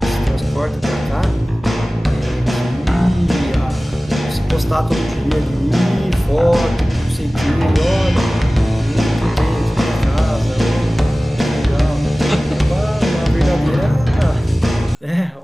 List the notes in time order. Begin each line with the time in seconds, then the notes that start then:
0.00 G1, snare, open hi-hat
0.27 D2, kick
0.40 D2, open hi-hat
0.67 D2
0.82 D2, snare, open hi-hat
1.08 G#1
1.23 A1, kick, open hi-hat
1.48 A1
1.63 A1, snare, open hi-hat
1.89 A1
2.05 D2, kick, open hi-hat
2.21 snare
2.31 B1
2.46 B2, snare, open hi-hat
2.72 D2
2.87 G1, kick, open hi-hat
3.11 E1
3.26 C#2, snare, open hi-hat
3.54 D2, kick
3.67 D2, open hi-hat
3.93 D2
4.09 D2, snare, open hi-hat
4.34 G1
4.50 A1, kick, open hi-hat
4.76 A1
4.90 A1, snare, open hi-hat
5.16 C#2
5.31 D2, kick, open hi-hat
5.56 B1
5.71 B2, snare, open hi-hat
5.96 D2
6.12 G1, kick, open hi-hat
6.37 E1
6.52 F#1, snare, open hi-hat
6.79 E1, kick
6.89 snare
6.93 E1, open hi-hat
7.18 E1
7.34 E1, snare
7.47 high tom
7.60 E2, mid tom
7.69 floor tom
7.76 A1, kick, crash
8.16 A1, snare, open hi-hat
8.42 E1, kick
8.56 A2, kick, open hi-hat
8.80 A1
8.95 A1, snare, open hi-hat
9.21 A1
9.37 A1, kick, open hi-hat
9.77 A1, snare, open hi-hat
10.03 E1, kick
10.18 A2, kick, open hi-hat
10.42 A1
10.56 A1, snare, open hi-hat
10.83 A1
10.98 D2, kick, open hi-hat
11.38 D2, snare, open hi-hat
11.64 A1, kick
11.79 D3, kick, open hi-hat
12.05 D2
12.19 D2, snare, open hi-hat
12.45 D2
12.59 D2, kick, open hi-hat
13.00 D2, snare, open hi-hat
13.26 A1, kick
13.41 D3, kick, snare
13.66 D2, high tom
13.74 high tom
13.81 D2, mid tom
14.07 B1, floor tom
14.13 floor tom
14.21 A1, kick, open hi-hat
14.47 open hi-hat
14.62 A1, snare, open hi-hat
14.88 E1, open hi-hat